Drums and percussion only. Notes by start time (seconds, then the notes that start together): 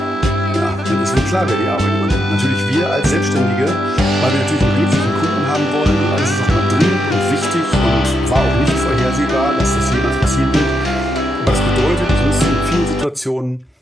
0.23 kick, closed hi-hat
0.54 closed hi-hat
0.85 closed hi-hat
1.17 kick, snare, closed hi-hat
1.48 closed hi-hat
1.79 closed hi-hat
2.10 kick, closed hi-hat
2.42 closed hi-hat
2.73 closed hi-hat
3.04 kick, snare, closed hi-hat
3.35 closed hi-hat
3.67 closed hi-hat
3.98 kick, crash
4.29 ride
4.61 kick, ride
4.92 snare, ride
5.23 ride
5.55 ride
5.86 kick, ride
6.18 ride
6.49 kick, ride
6.80 snare, ride
7.12 ride
7.43 ride
7.73 kick, crash
8.05 ride
8.36 kick, ride
8.67 snare, ride
8.98 ride
9.29 ride
9.60 kick, ride
9.92 ride
10.22 kick, ride
10.54 snare, ride
10.85 ride
11.16 ride
11.47 kick, crash
11.78 ride
12.09 kick, ride
12.41 snare, ride
12.72 ride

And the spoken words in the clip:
ja, dann ist wohl klar, wer die Arbeit übernimmt. Natürlich wir als Selbstständige, weil wir natürlich einen glücklichen Kunden haben wollen und alles ist auch mal dringend und wichtig und war auch nicht vorhersehbar, dass das jemals passieren wird. Aber das bedeutet, ich muss in vielen Situationen